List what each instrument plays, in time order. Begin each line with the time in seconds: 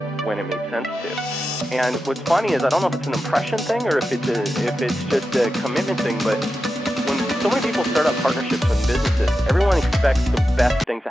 Already playing: analog synth pad D3 A3 B3 G4 B4, synth pluck D5
0.19 synth pluck D5
0.52 synth pluck D5
0.74 reverse cymbal
0.85 synth pluck E5
1.18 synth pluck F#5
1.61 analog synth pad C#3 D3 B3 F#4 B4, synth arpeggio sound B3, synth pluck B4 D5, snare, closed hi-hat, riser
1.72 closed hi-hat
1.83 synth arpeggio sound B3, open hi-hat
1.94 synth arpeggio sound B3, synth pluck A4 C#5, snare, closed hi-hat
2.05 closed hi-hat
2.16 synth arpeggio sound B3, closed hi-hat
2.27 synth arpeggio sound B3, synth pluck B4 D5, snare, open hi-hat
2.38 closed hi-hat
2.49 synth arpeggio sound B3, snare, closed hi-hat
2.59 synth arpeggio sound B3, synth pluck D5 F#5, closed hi-hat
2.71 open hi-hat
2.81 synth arpeggio sound B3, closed hi-hat
2.92 synth arpeggio sound B3, synth pluck C#5 E5, closed hi-hat
3.03 closed hi-hat
3.14 synth arpeggio sound B3, snare, open hi-hat
3.25 synth arpeggio sound B3, closed hi-hat
3.36 synth pluck D5 F#5, snare, closed hi-hat
3.47 synth arpeggio sound B3, closed hi-hat
3.58 synth arpeggio sound B3, open hi-hat
3.69 synth pluck C#5 E5, closed hi-hat
3.80 synth arpeggio sound B3, closed hi-hat
3.91 synth arpeggio sound B3, closed hi-hat
4.02 synth pluck D5 F#5, snare, open hi-hat
4.13 synth arpeggio sound B3, closed hi-hat
4.24 synth arpeggio sound B3, snare, closed hi-hat
4.35 synth pluck F#5 A5, closed hi-hat
4.46 synth arpeggio sound B3, open hi-hat
4.57 synth arpeggio sound B3, snare, closed hi-hat
4.67 synth pluck D5 F#5, closed hi-hat
4.79 synth arpeggio sound B3, closed hi-hat
4.90 synth arpeggio sound B3, snare, open hi-hat, high conga
5.01 closed hi-hat
5.12 synth arpeggio sound B3, synth pluck B4 D5, snare, closed hi-hat
5.22 synth arpeggio sound B3, closed hi-hat
5.33 snare, open hi-hat
5.44 synth arpeggio sound B3, synth pluck A4 C#5, closed hi-hat
5.55 synth arpeggio sound B3, snare, closed hi-hat
5.66 closed hi-hat
5.77 synth arpeggio sound B3, synth pluck B4 D5, snare, open hi-hat
5.88 synth arpeggio sound B3, closed hi-hat
5.99 synth arpeggio sound B3, synth pluck B4 D5, snare, closed hi-hat
6.10 synth arpeggio sound B3, closed hi-hat
6.21 snare, open hi-hat
6.32 synth arpeggio sound B3, synth pluck A4 C#5, closed hi-hat
6.43 synth arpeggio sound B3, snare, closed hi-hat
6.54 closed hi-hat
6.65 synth arpeggio sound B3, synth pluck B4 D5, snare, open hi-hat
6.76 synth arpeggio sound B3, closed hi-hat
6.87 analog synth pad F#3 A3 A4, synth arpeggio sound B3, synth pluck B4 D5, snare, closed hi-hat
6.97 synth arpeggio sound B3, snare, closed hi-hat
7.08 snare, open hi-hat
7.20 synth arpeggio sound B3, synth pluck A4 C#5, snare, closed hi-hat
7.30 synth arpeggio sound B3, synth pluck B4 D5, snare, closed hi-hat
7.41 synth arpeggio sound B3, snare, closed hi-hat
7.52 snare, open hi-hat
7.63 synth arpeggio sound B3, synth pluck A4 C#5, snare, closed hi-hat
7.74 synth arpeggio sound B3, synth pluck B4 D5, snare, closed hi-hat
7.85 synth arpeggio sound B3, snare, closed hi-hat
7.96 synth arpeggio sound B3, synth pluck B4 D5, snare, open hi-hat
8.07 synth arpeggio sound B3, snare, closed hi-hat
8.18 synth arpeggio sound B3, snare
8.29 synth arpeggio sound B3, snare
8.40 synth arpeggio sound B3
8.51 synth arpeggio sound B3, snare
8.62 analog synth pad D3 F#3 B3 D4 F#4, synth arpeggio sound B3, synth pluck B4 D5, grand piano D5, kick, closed hi-hat, ride, crash
8.73 analog synth bass B1, closed hi-hat
8.84 analog synth bass B1, synth arpeggio sound B3, open hi-hat
8.95 analog synth bass F#1, synth arpeggio sound B3, synth pluck A4 C#5, grand piano C#5, closed hi-hat
9.06 kick, clap, closed hi-hat, ride
9.17 synth arpeggio sound B3, closed hi-hat
9.27 analog synth bass B1, synth arpeggio sound B3, synth pluck B4 D5, grand piano D5, open hi-hat
9.38 analog synth bass B1, closed hi-hat
9.49 synth arpeggio sound B3, kick, closed hi-hat, ride
9.60 synth arpeggio sound B3, synth pluck D5 F#5, grand piano F#5, closed hi-hat
9.71 analog synth bass B1, open hi-hat
9.82 analog synth bass B1, synth arpeggio sound B3, clap, closed hi-hat
9.93 synth arpeggio sound B3, synth pluck C#5 E5, grand piano E5, kick, clap, closed hi-hat, ride
10.05 closed hi-hat
10.15 analog synth bass B1, synth arpeggio sound B3, open hi-hat
10.26 analog synth bass B1, synth arpeggio sound B3, closed hi-hat
10.37 synth pluck D5 F#5, grand piano F#5, kick, closed hi-hat, ride
10.48 analog synth bass B1, synth arpeggio sound B3, closed hi-hat
10.59 analog synth bass B1, synth arpeggio sound B3, open hi-hat
10.70 analog synth bass F#1, synth pluck C#5 E5, grand piano E5, closed hi-hat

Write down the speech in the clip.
when it made sense to. And what's funny is I don't know if it's an impression thing or if it's a if it's just a commitment thing, but when so many people start up partnerships in businesses, everyone expects the best things to